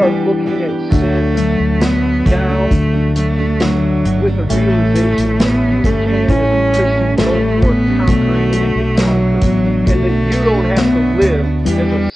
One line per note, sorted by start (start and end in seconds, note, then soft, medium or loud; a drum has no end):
0.00 0.02 E3 soft
0.00 0.45 E3 medium
0.00 0.89 E3 soft
0.00 0.43 G3 medium
0.00 0.45 B3 medium
0.00 0.46 D4 medium
0.00 0.47 G4 medium
0.46 0.69 E3 soft
0.46 0.69 B3 soft
0.46 0.68 D4 soft
0.46 0.67 G4 medium
0.68 0.91 B3 soft
0.68 0.90 D4 soft
0.68 0.91 G4 soft
0.90 1.55 D2 medium
0.90 1.36 D3 medium
0.90 1.34 F#3 medium
0.90 1.35 A3 medium
0.90 1.83 A3 medium
0.90 1.35 D4 medium
0.90 4.46 D4 soft
0.90 1.36 F#4 medium
0.90 kick medium
0.90 closed hi-hat medium
1.35 1.79 F#3 soft
1.35 3.12 F#3 soft
1.35 1.80 A3 soft
1.35 1.80 D4 soft
1.35 1.80 F#4 soft
1.35 closed hi-hat soft
1.60 2.22 D2 medium
1.80 2.25 D3 medium
1.80 2.24 F#3 medium
1.80 2.25 A3 medium
1.80 2.27 B3 medium
1.80 2.26 D4 medium
1.80 2.26 F#4 medium
1.80 snare medium
1.80 closed hi-hat medium
2.26 2.68 C#2 medium
2.26 2.48 F#3 soft
2.26 3.16 A3 medium
2.26 2.49 A3 soft
2.26 2.48 D4 soft
2.26 2.47 F#4 medium
2.26 kick medium
2.26 closed hi-hat medium
2.48 2.94 A3 soft
2.48 2.93 D4 soft
2.48 2.92 F#4 soft
2.71 4.01 D2 medium
2.71 3.59 D3 soft
2.71 kick medium
2.71 closed hi-hat medium
2.93 3.16 A3 soft
2.93 3.16 D4 soft
2.93 3.16 F#4 soft
3.16 3.38 F#3 soft
3.16 3.63 A3 medium
3.16 3.39 A3 soft
3.16 3.38 D4 soft
3.16 3.37 F#4 medium
3.16 closed hi-hat medium
3.38 3.60 A3 soft
3.38 3.61 D4 soft
3.38 3.60 F#4 soft
3.60 4.47 D3 soft
3.60 4.05 D3 medium
3.60 4.03 F#3 medium
3.60 4.28 F#3 medium
3.60 4.04 A3 medium
3.60 4.05 D4 medium
3.60 4.06 F#4 medium
3.60 snare medium
3.60 closed hi-hat medium
4.05 4.47 G1 medium
4.05 4.27 F#3 soft
4.05 4.28 A3 soft
4.05 4.27 D4 soft
4.05 4.26 F#4 soft
4.05 closed hi-hat soft
4.27 4.49 A3 soft
4.27 4.50 D4 soft
4.27 4.50 F#4 soft
4.49 5.13 A1 medium
4.49 4.94 A2 medium
4.49 4.94 E3 medium
4.49 4.93 G3 medium
4.49 5.83 A3 soft
4.49 4.94 A3 medium
4.49 5.42 A3 medium
4.49 4.94 C#4 medium
4.49 4.95 A4 medium
4.49 closed hi-hat medium
4.94 5.39 G3 soft
4.94 5.39 A3 soft
4.94 5.39 C#4 soft
4.94 6.27 E4 soft
4.94 5.39 A4 soft
4.94 closed hi-hat medium
5.18 5.81 A1 medium
5.18 closed hi-hat soft
5.39 5.84 A2 medium
5.39 5.84 E3 medium
5.39 5.83 G3 medium
5.39 5.83 A3 medium
5.39 5.87 B3 medium
5.39 5.84 C#4 medium
5.39 5.85 A4 medium
5.39 snare medium
5.39 closed hi-hat medium
5.84 6.26 G1 medium
5.84 6.06 G3 soft
5.84 6.06 A3 soft
5.84 7.17 A3 soft
5.84 6.07 A3 medium
5.84 6.06 C#4 soft
5.84 6.04 A4 medium
5.84 kick medium
5.84 closed hi-hat medium
6.06 6.52 G3 soft
6.06 6.51 A3 soft
6.06 6.31 A3 medium
6.06 6.50 C#4 soft
6.06 6.49 A4 soft
6.28 7.14 A1 medium
6.28 7.19 C#4 medium
6.28 8.04 E4 soft
6.28 kick medium
6.28 closed hi-hat medium
6.51 6.72 G3 soft
6.51 6.73 A3 soft
6.51 6.74 C#4 soft
6.51 6.73 A4 soft
6.73 6.96 G3 soft
6.73 6.96 A3 soft
6.73 6.95 C#4 soft
6.73 6.95 A4 medium
6.73 closed hi-hat soft
6.96 7.18 G3 soft
6.96 7.18 A3 soft
6.96 7.18 C#4 soft
6.96 7.18 A4 soft
7.18 8.04 A1 medium
7.18 7.63 A2 medium
7.18 7.63 E3 medium
7.18 7.62 G3 medium
7.18 8.05 A3 soft
7.18 7.63 A3 medium
7.18 7.64 A3 medium
7.18 7.64 C#4 medium
7.18 7.64 A4 medium
7.18 snare medium
7.18 closed hi-hat medium
7.62 7.86 G3 soft
7.62 7.86 A3 soft
7.62 8.09 B3 medium
7.62 7.86 C#4 medium
7.62 7.85 A4 medium
7.62 kick medium
7.62 closed hi-hat soft
7.86 8.08 G3 soft
7.86 8.08 A3 soft
7.86 8.08 C#4 soft
7.86 8.08 A4 soft
8.07 8.71 B1 medium
8.07 8.53 B2 medium
8.07 8.51 F#3 medium
8.07 8.99 A3 medium
8.07 8.52 A3 medium
8.07 9.41 B3 soft
8.07 8.52 D4 medium
8.07 8.53 F#4 medium
8.07 kick medium
8.07 closed hi-hat medium
8.52 8.96 F#3 soft
8.52 8.97 A3 soft
8.52 8.97 D4 soft
8.52 9.85 F#4 soft
8.52 8.98 F#4 soft
8.52 closed hi-hat medium
8.75 9.38 B1 medium
8.97 9.42 B2 medium
8.97 9.41 F#3 medium
8.97 9.88 F#3 medium
8.97 9.42 A3 medium
8.97 9.42 D4 medium
8.97 9.43 F#4 medium
8.97 snare medium
8.97 closed hi-hat medium
9.41 9.84 A1 medium
9.41 9.65 F#3 soft
9.41 9.65 A3 soft
9.41 10.75 B3 soft
9.41 9.64 D4 soft
9.41 9.62 F#4 soft
9.41 kick medium
9.41 closed hi-hat medium
9.64 10.10 A3 soft
9.64 10.09 D4 soft
9.64 10.07 F#4 soft
9.86 11.18 B1 medium
9.86 10.79 A3 medium
9.86 11.62 F#4 soft
9.86 kick medium
9.86 closed hi-hat medium
10.09 10.30 A3 soft
10.09 10.31 D4 soft
10.09 10.32 F#4 soft
10.31 10.54 F#3 soft
10.31 10.54 A3 soft
10.31 10.54 D4 soft
10.31 10.53 F#4 soft
10.31 closed hi-hat medium
10.54 10.76 A3 soft
10.54 10.76 D4 soft
10.54 10.76 F#4 soft
10.76 11.21 B2 medium
10.76 11.20 F#3 medium
10.76 11.20 A3 medium
10.76 11.63 B3 soft
10.76 11.45 B3 medium
10.76 11.21 D4 medium
10.76 11.21 F#4 medium
10.76 snare medium
10.76 closed hi-hat medium
11.21 11.63 D2 medium
11.21 11.44 F#3 soft
11.21 11.44 A3 soft
11.21 11.43 D4 soft
11.21 11.42 F#4 soft
11.21 closed hi-hat soft
11.43 11.66 A3 soft
11.43 11.66 D4 soft
11.43 11.66 F#4 soft
11.65 12.10 E2 medium
11.65 12.09 E3 medium
11.65 12.10 G3 medium
11.65 12.10 B3 medium
11.65 12.10 D4 medium
11.65 12.10 G4 medium
11.65 closed hi-hat medium